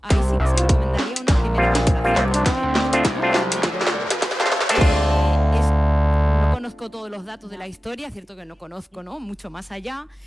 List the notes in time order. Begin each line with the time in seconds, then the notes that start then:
0.10 C2 G4, kick, snare, closed hi-hat, riser
0.28 G4
0.40 C2
0.57 F4, closed hi-hat
0.69 kick, closed hi-hat
0.99 snare
1.16 closed hi-hat
1.28 A#1, kick, snare, closed hi-hat
1.58 G3 A#3 C4 F4
1.75 snare, closed hi-hat
1.87 kick, closed hi-hat
2.04 G3 A#3 C4 F4
2.16 C2, snare
2.34 D4, closed hi-hat
2.46 C4, kick, snare, closed hi-hat
2.63 D2
2.75 snare
2.93 A3 C4 D4 F4, closed hi-hat
3.05 C2, kick, snare, closed hi-hat
3.22 A3 C4 D4 F4
3.34 snare
3.52 closed hi-hat
3.63 D2, kick, snare, closed hi-hat
3.81 snare
3.87 snare
4.10 F2, snare, closed hi-hat
4.22 kick, snare, closed hi-hat
4.31 snare
4.40 A3 C4 D4 F4, snare
4.46 snare
4.52 snare
4.61 snare
4.69 A3 C4 D4 A4, snare, closed hi-hat
4.75 snare
4.81 D2 A3 C4 D4 F4, kick, crash